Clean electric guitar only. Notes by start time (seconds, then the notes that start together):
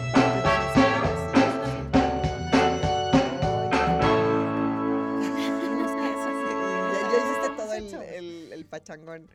0.14 G3 C#4 E4 A4
1.33 G3 C#4 E4 A4
2.52 A3 D4 F#4 A4
3.72 A3 D4 F#4 A4
3.99 A3 C#4 E4
4.04 A4